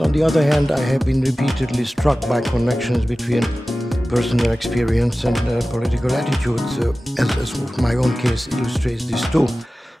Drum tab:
HH |xxoxxxoxxxoxxxox|xxoxxxoxxxoxxxox|xxoxxxoxxxoxxxox|xxoxxxoxxxoxxxox|
CP |----x-------x---|-x--x-------x---|----x-------x---|----x-------x---|
SD |----r-----------|----r---r---r---|----r-----------|----r---r---r---|
BD |o---o---o---o---|o---o---o---o---|o---o---o---o---|o---o---o---o---|

HH |xxoxxxoxxxoxxxox|
CP |----x-------x---|
SD |----r-----------|
BD |o---o---o---o---|